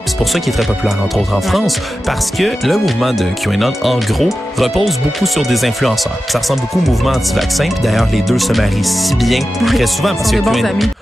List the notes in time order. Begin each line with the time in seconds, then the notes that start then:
Already playing: F#2 F#3 C#4 A4 E5, riser
0.06 F#4 E5, kick
0.21 B3
0.35 F#5, closed hi-hat
0.48 C#4
0.63 C#4, kick, clap
0.90 C#4, closed hi-hat
1.05 E4
1.20 E5, kick
1.33 C#4
1.48 closed hi-hat
1.62 B3
1.76 C#4, kick, clap
1.90 B3
2.04 A3, closed hi-hat
2.33 C#2 C#3 E4 F#5, kick
2.47 B3
2.61 G#5, closed hi-hat
2.75 C#4
2.89 C#4, kick, clap
2.94 B4
3.17 C#4, closed hi-hat
3.31 E4
3.40 G#5
3.46 F#5, kick
3.60 C#4
3.75 closed hi-hat
3.88 B3
4.02 C#4, kick, clap
4.16 B3
4.30 A3, closed hi-hat
4.58 E4 E5, kick
4.73 B3
4.87 F#5, closed hi-hat
5.01 C#4
5.15 C#4, kick, clap
5.45 C#4, closed hi-hat
5.59 E4
5.73 E5, kick
5.87 C#4
6.01 closed hi-hat
6.15 B3
6.29 C#4, kick, clap
6.43 B3
6.58 A3, closed hi-hat
6.86 F#2 F#3 F#4 C#5, kick, closed hi-hat, sub drop
7.00 B3, low woodblock
7.14 F#5, closed hi-hat
7.29 C#4, closed hi-hat
7.42 C#4, kick, clap, closed hi-hat
7.71 C#4 E5, closed hi-hat, low woodblock
7.85 E4 A4
7.99 kick, closed hi-hat
8.05 E5
8.13 C#4
8.27 closed hi-hat
8.41 B3, low woodblock
8.55 C#4, kick, clap, closed hi-hat
8.70 B3
8.84 A3 E5, closed hi-hat
9.12 F#4 F#5, kick, closed hi-hat, low woodblock
9.27 B3
9.40 G#5, closed hi-hat
9.55 C#4, closed hi-hat
9.69 C#4, kick, clap, closed hi-hat
9.83 low woodblock
9.97 C#4 A5, closed hi-hat
10.11 E4
10.26 kick, closed hi-hat
10.40 C#4
10.54 closed hi-hat, low woodblock
10.68 B3
10.82 C#4, kick, clap, closed hi-hat